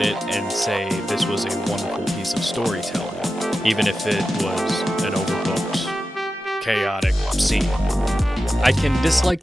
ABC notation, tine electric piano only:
X:1
M:4/4
L:1/16
Q:"Swing 16ths" 1/4=103
K:Gm
V:1 name="Tine electric piano"
z6 [B,DFB] [B,DFG]8- [B,DFG] | z6 [A,CFA] [A,CFA] z6 [A,CFA] [A,CFA] | [A,CFA] [A,CFA]2 z [A,CFA] [A,CFA]2 z8 z | z6 [B,DFG] [B,DFG]2 z6 z |]